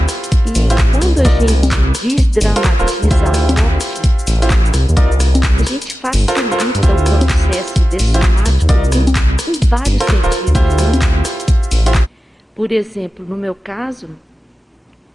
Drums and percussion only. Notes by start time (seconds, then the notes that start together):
0.09 cross-stick, open hi-hat, cabasa
0.24 closed hi-hat, cabasa
0.32 kick, closed hi-hat, cabasa
0.47 cabasa
0.55 open hi-hat, cabasa
0.70 closed hi-hat, cabasa
0.78 kick, clap, cabasa
0.93 cabasa
1.02 cross-stick, open hi-hat, cabasa
1.17 cabasa
1.25 kick, closed hi-hat, cabasa
1.40 cabasa
1.48 cross-stick, open hi-hat, cabasa
1.63 closed hi-hat, high conga, cabasa
1.71 kick, clap, closed hi-hat, cabasa
1.95 cross-stick, open hi-hat, cabasa
2.10 closed hi-hat, cabasa
2.18 kick, closed hi-hat, cabasa
2.33 cabasa
2.41 open hi-hat, cabasa
2.56 closed hi-hat, cabasa
2.64 kick, clap, cabasa
2.79 cabasa
2.88 cross-stick, open hi-hat, cabasa
3.03 cabasa
3.11 kick, closed hi-hat, cabasa
3.26 cabasa
3.34 cross-stick, open hi-hat, cabasa
3.49 closed hi-hat, high conga, cabasa
3.57 kick, clap, closed hi-hat, cabasa
3.81 cross-stick, open hi-hat, cabasa
3.96 closed hi-hat, cabasa
4.04 kick, closed hi-hat, cabasa
4.19 cabasa
4.27 open hi-hat, cabasa
4.42 closed hi-hat, cabasa
4.50 kick, clap, cabasa
4.66 cabasa
4.74 cross-stick, open hi-hat, cabasa
4.89 cabasa
4.97 kick, closed hi-hat, cabasa
5.12 cabasa
5.20 cross-stick, open hi-hat, cabasa
5.35 closed hi-hat, high conga, cabasa
5.43 kick, clap, closed hi-hat, cabasa
5.58 cabasa
5.67 cross-stick, open hi-hat, cabasa
5.82 closed hi-hat, cabasa
5.90 closed hi-hat, cabasa
6.05 cabasa
6.13 open hi-hat, cabasa
6.28 closed hi-hat, cabasa
6.37 clap, cabasa
6.52 cabasa
6.60 cross-stick, clap, open hi-hat, cabasa
6.75 closed hi-hat, cabasa
6.83 kick, closed hi-hat, cabasa
6.98 cabasa
7.06 cross-stick, open hi-hat, cabasa
7.21 closed hi-hat, high conga, cabasa
7.29 kick, clap, closed hi-hat, cabasa
7.53 cross-stick, open hi-hat, cabasa
7.68 closed hi-hat, cabasa
7.76 kick, closed hi-hat, cabasa
7.91 cabasa
7.99 open hi-hat, cabasa
8.14 closed hi-hat, cabasa
8.22 kick, clap, cabasa
8.37 cabasa
8.46 cross-stick, open hi-hat, cabasa
8.61 cabasa
8.69 kick, closed hi-hat, cabasa
8.84 cabasa
8.92 cross-stick, open hi-hat, cabasa
9.07 closed hi-hat, high conga, cabasa
9.15 kick, clap, closed hi-hat, cabasa
9.39 cross-stick, open hi-hat, cabasa
9.54 closed hi-hat, cabasa
9.62 kick, closed hi-hat, cabasa
9.77 cabasa
9.85 open hi-hat, cabasa
10.00 closed hi-hat, cabasa
10.08 kick, clap, cabasa
10.24 cabasa
10.32 cross-stick, open hi-hat, cabasa
10.47 cabasa
10.55 kick, closed hi-hat, cabasa
10.70 cabasa
10.78 cross-stick, open hi-hat, cabasa
10.94 closed hi-hat, high conga, cabasa
11.01 kick, clap, closed hi-hat, cabasa
11.25 cross-stick, open hi-hat, cabasa
11.40 closed hi-hat, cabasa
11.48 kick, closed hi-hat, cabasa
11.63 cabasa
11.71 open hi-hat, cabasa
11.86 closed hi-hat, cabasa
11.94 kick, clap, cabasa